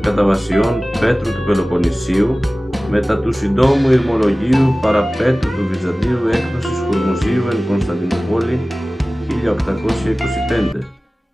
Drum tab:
CC |------------|x-----------|------------|
RD |------------|-xxxxxxxxxxx|xxxxxxxxxxxx|
HH |xxxxxxxxxxxx|------------|------------|
SD |---o-----o--|---o-o---o--|---o-----o--|
BD |o-o---o-o---|o-----o-o---|o-o---o-o---|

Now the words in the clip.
καταβασιών Πέτρου του Πελοποννησίου μετά του συντόμου Ηρμολογίου παραπέτρου του Βυζαντίου έκδοσης Χουρμουζίου εν Κωνσταντινούπολη 1825